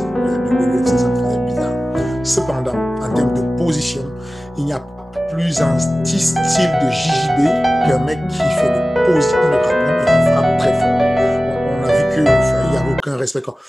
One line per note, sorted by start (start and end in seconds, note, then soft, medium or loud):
0.00 0.91 A1 medium
0.00 0.91 G3 medium
0.00 0.17 A3 medium
0.00 0.51 C4 medium
0.00 0.53 F#4 soft
0.00 0.17 C5 soft
0.00 0.17 F#5 soft
0.15 0.52 B3 medium
0.15 0.49 C5 soft
0.15 0.49 F#5 soft
0.51 0.87 C4 medium
0.51 0.85 F#4 soft
0.51 0.85 C5 soft
0.51 0.86 F#5 soft
0.86 1.22 B1 medium
0.86 1.58 B3 medium
1.24 1.56 D#5 soft
1.24 1.56 F#5 soft
1.57 1.96 D#4 medium
1.57 1.94 F#4 soft
1.57 1.94 D#5 soft
1.57 1.94 F#5 soft
1.95 2.35 C2 soft
1.95 2.73 E4 medium
2.37 2.71 E5 soft
2.37 2.71 A5 soft
2.73 3.14 A3 medium
2.73 3.11 E4 soft
2.73 3.11 E5 soft
2.73 3.11 A5 soft
3.11 5.53 B1 soft
3.11 5.17 B3 medium
3.11 5.53 F#4 soft
3.11 5.54 D#5 soft
3.11 5.55 B5 soft
5.16 5.58 D5 medium
5.56 7.80 E1 medium
5.56 7.81 E2 medium
5.56 6.36 E5 medium
5.99 6.60 G3 soft
6.36 6.98 B3 soft
6.36 6.56 G5 medium
6.55 6.75 E5 medium
6.73 7.34 B4 soft
6.73 7.11 F#5 medium
7.09 7.70 G4 medium
7.09 7.29 G5 medium
7.29 7.47 F#5 medium
7.45 7.85 B3 medium
7.45 7.65 E5 medium
7.64 7.84 G5 loud
7.81 10.06 D#2 medium
7.81 8.40 F#5 medium
8.22 8.84 F#3 soft
8.40 8.60 E5 loud
8.57 9.21 B3 medium
8.57 8.97 D#5 loud
8.96 9.14 A4 medium
8.96 9.16 B4 loud
9.16 9.36 A4 medium
9.33 9.95 F#4 medium
9.33 9.53 B4 loud
9.52 9.72 D#5 medium
9.70 10.10 B3 soft
9.70 9.90 C5 medium
9.89 10.09 D#5 medium
10.07 12.23 E1 medium
10.07 12.23 E2 medium
10.07 10.27 E5 loud
10.26 10.46 D5 medium
10.43 11.05 G3 medium
10.43 10.64 F#5 medium
10.63 10.82 E5 loud
10.81 11.41 B3 medium
10.81 11.00 F#5 loud
11.00 11.19 D5 medium
11.17 11.77 G4 medium
11.17 11.90 E5 loud
11.56 12.13 B3 medium
11.89 12.28 G3 medium
11.89 12.26 D5 loud
12.26 13.00 C2 medium
12.26 13.00 E5 loud
12.63 13.00 E3 medium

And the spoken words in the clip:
l'UFC, ça me faisait bizarre. Cependant, en termes de position, il n'y a pas plus un style de JJB qu'un mec qui fait des positions de grappling et qui frappe très fort. On, a vu que enfin, il n'y avait aucun respect.